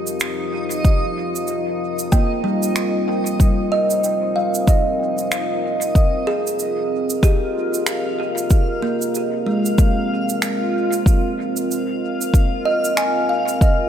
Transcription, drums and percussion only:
0.07 cabasa
0.20 finger snap, cabasa
0.71 cabasa
0.84 kick, cabasa
1.36 cabasa
1.47 cabasa
1.99 cabasa
2.12 kick, cabasa
2.63 cabasa
2.76 finger snap, cabasa
3.26 cabasa
3.40 kick, cabasa
3.90 cabasa
4.04 cabasa
4.54 cabasa
4.67 kick, cabasa
5.18 cabasa
5.32 finger snap, cabasa
5.82 cabasa
5.95 kick, cabasa
6.47 cabasa
6.59 cabasa
7.10 cabasa
7.23 kick, cabasa
7.74 cabasa
7.87 finger snap, cabasa
8.38 cabasa
8.50 kick, cabasa
9.02 cabasa
9.15 cabasa
9.65 cabasa
9.78 kick, cabasa
10.29 cabasa
10.42 finger snap, cabasa
10.93 cabasa
11.06 kick, cabasa
11.56 cabasa
11.71 cabasa
12.21 cabasa
12.34 kick, cabasa
12.85 cabasa
12.97 finger snap, cabasa
13.48 cabasa
13.61 kick, cabasa

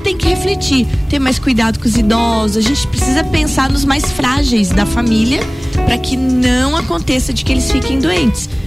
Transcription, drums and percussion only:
0.23 kick
0.94 kick
1.28 cross-stick
1.95 kick
2.66 cross-stick
2.98 kick
3.35 kick
3.70 kick
4.04 cross-stick
4.37 kick
4.71 kick, shaker
4.92 shaker
5.06 closed hi-hat, shaker
5.25 shaker
5.41 cross-stick, shaker
5.62 shaker
5.73 kick, closed hi-hat, shaker
5.96 shaker
6.11 shaker
6.29 shaker
6.42 kick, closed hi-hat, shaker
6.76 cross-stick, shaker
6.98 shaker
7.11 closed hi-hat, shaker
7.47 kick, shaker
7.67 shaker
7.82 closed hi-hat, shaker
8.00 shaker
8.16 cross-stick, shaker
8.37 shaker

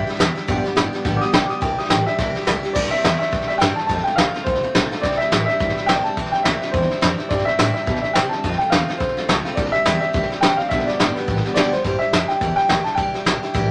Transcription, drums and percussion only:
0.09 snare
0.15 snare
0.20 snare, hi-hat pedal
0.37 snare
0.48 kick, snare
0.65 snare
0.77 snare, hi-hat pedal
0.94 snare
1.05 kick, snare
1.22 snare
1.33 snare, hi-hat pedal
1.50 snare
1.62 kick, snare
1.79 snare
1.85 snare
1.90 snare, hi-hat pedal
2.07 snare
2.19 kick, snare
2.36 snare
2.41 snare
2.47 snare, hi-hat pedal
2.64 snare
2.75 kick, snare, crash
2.84 snare
2.93 snare
3.04 snare, hi-hat pedal
3.22 snare
3.33 kick, snare
3.41 snare
3.50 snare
3.61 snare, hi-hat pedal
3.78 snare
3.89 kick, snare
3.99 snare
4.07 snare
4.18 snare, hi-hat pedal
4.35 snare
4.46 kick, snare
4.55 snare
4.63 snare
4.75 snare, hi-hat pedal
4.92 snare
5.03 kick, snare
5.12 snare
5.21 snare
5.32 snare, hi-hat pedal
5.49 snare
5.60 kick, snare
5.69 snare
5.77 snare
5.89 snare, hi-hat pedal
6.06 snare
6.17 kick, snare
6.26 snare
6.34 snare
6.45 snare, hi-hat pedal
6.62 snare
6.74 kick, snare
6.82 snare
6.91 snare
7.02 snare, hi-hat pedal
7.19 snare
7.30 kick, snare
7.39 snare
7.48 snare
7.59 snare, hi-hat pedal
7.76 snare
7.87 kick, snare
7.96 snare
8.04 snare
8.15 snare, hi-hat pedal
8.32 snare
8.44 kick, snare
8.53 snare
8.61 snare
8.72 snare, hi-hat pedal
8.89 snare
9.00 kick, snare
9.09 snare
9.17 snare
9.29 snare, hi-hat pedal
9.46 snare
9.57 kick, snare
9.66 snare
9.74 snare
9.86 snare, hi-hat pedal
10.03 snare
10.14 kick, snare
10.23 snare
10.31 snare
10.42 snare, hi-hat pedal
10.60 snare
10.71 kick, snare
10.80 snare
10.88 snare
11.00 snare, hi-hat pedal
11.17 snare
11.28 kick, snare
11.37 snare
11.45 snare
11.57 snare, hi-hat pedal
11.73 snare
11.85 kick, snare
12.02 snare
12.13 snare, hi-hat pedal
12.29 snare
12.41 kick, snare
12.58 snare
12.69 snare, hi-hat pedal
12.86 snare
12.97 kick, snare
13.15 snare
13.26 snare, hi-hat pedal
13.43 snare
13.55 kick, snare

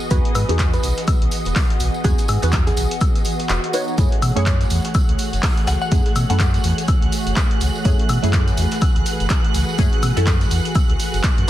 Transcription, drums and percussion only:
0.00 tambourine
0.11 kick, closed hi-hat, tambourine, shaker
0.25 closed hi-hat
0.35 open hi-hat, tambourine, high woodblock, shaker
0.49 closed hi-hat, tambourine
0.59 kick, snare, clap, closed hi-hat, tambourine, shaker
0.73 closed hi-hat, tambourine
0.83 open hi-hat, tambourine, shaker
0.97 snare, closed hi-hat, tambourine
1.08 kick, closed hi-hat, tambourine, high woodblock, shaker
1.22 closed hi-hat
1.31 open hi-hat, tambourine, shaker
1.45 closed hi-hat, tambourine
1.56 kick, snare, clap, closed hi-hat, open hi-hat, tambourine
1.70 snare, closed hi-hat
1.80 open hi-hat, tambourine, shaker
1.94 tambourine
2.04 kick, closed hi-hat, tambourine, shaker
2.18 closed hi-hat, tambourine, shaker
2.28 open hi-hat, tambourine, high woodblock
2.42 closed hi-hat, tambourine, shaker
2.52 kick, clap, closed hi-hat, tambourine, shaker
2.67 closed hi-hat, tambourine
2.77 open hi-hat, tambourine, shaker
2.91 closed hi-hat, tambourine
3.01 kick, closed hi-hat, tambourine, high woodblock, shaker
3.16 closed hi-hat, tambourine
3.25 open hi-hat, tambourine, shaker
3.39 closed hi-hat, tambourine
3.49 clap, closed hi-hat, tambourine, shaker
3.64 closed hi-hat
3.73 open hi-hat, tambourine, shaker
3.88 tambourine
3.98 kick, closed hi-hat, tambourine, shaker
4.12 closed hi-hat
4.22 open hi-hat, tambourine, high woodblock, shaker
4.36 closed hi-hat, tambourine
4.46 kick, snare, clap, closed hi-hat, tambourine, shaker
4.61 closed hi-hat, tambourine
4.70 open hi-hat, tambourine, shaker
4.85 snare, closed hi-hat, tambourine
4.95 kick, closed hi-hat, tambourine, high woodblock, shaker
5.09 closed hi-hat
5.19 open hi-hat, tambourine, shaker
5.33 closed hi-hat, tambourine
5.43 kick, snare, clap, closed hi-hat, open hi-hat, tambourine
5.57 snare, closed hi-hat
5.67 snare, open hi-hat, tambourine, shaker
5.81 tambourine
5.92 kick, closed hi-hat, tambourine, shaker
6.06 snare, closed hi-hat
6.16 open hi-hat, tambourine, high woodblock, shaker
6.30 closed hi-hat, tambourine
6.40 kick, snare, clap, closed hi-hat, tambourine, shaker
6.54 snare, closed hi-hat, tambourine
6.64 open hi-hat, tambourine, shaker
6.78 closed hi-hat, tambourine
6.88 kick, closed hi-hat, tambourine, high woodblock, shaker
7.02 closed hi-hat
7.12 open hi-hat, tambourine, shaker
7.27 closed hi-hat, tambourine
7.36 kick, snare, clap, closed hi-hat, tambourine, shaker
7.51 closed hi-hat
7.61 open hi-hat, tambourine, shaker
7.75 tambourine
7.85 kick, closed hi-hat, tambourine, shaker
7.99 closed hi-hat
8.09 open hi-hat, tambourine, high woodblock, shaker
8.24 closed hi-hat, tambourine
8.33 kick, snare, clap, closed hi-hat, tambourine, shaker
8.48 closed hi-hat, tambourine
8.57 open hi-hat, tambourine, shaker
8.71 snare, closed hi-hat, tambourine
8.81 kick, closed hi-hat, tambourine, high woodblock, shaker
8.96 closed hi-hat
9.06 open hi-hat, tambourine, shaker
9.20 closed hi-hat, tambourine
9.29 kick, clap, closed hi-hat, tambourine, shaker
9.44 closed hi-hat
9.54 open hi-hat, tambourine, shaker
9.69 tambourine
9.79 kick, closed hi-hat, tambourine, shaker
9.93 closed hi-hat
10.03 open hi-hat, tambourine, high woodblock, shaker
10.17 closed hi-hat, tambourine
10.27 kick, snare, clap, closed hi-hat, tambourine, shaker
10.41 snare, closed hi-hat, tambourine
10.51 open hi-hat, tambourine, shaker
10.65 closed hi-hat, tambourine
10.75 kick, closed hi-hat, tambourine, high woodblock, shaker
10.90 closed hi-hat
11.00 open hi-hat, tambourine, shaker
11.14 closed hi-hat, tambourine
11.23 kick, snare, clap, closed hi-hat, shaker
11.38 closed hi-hat

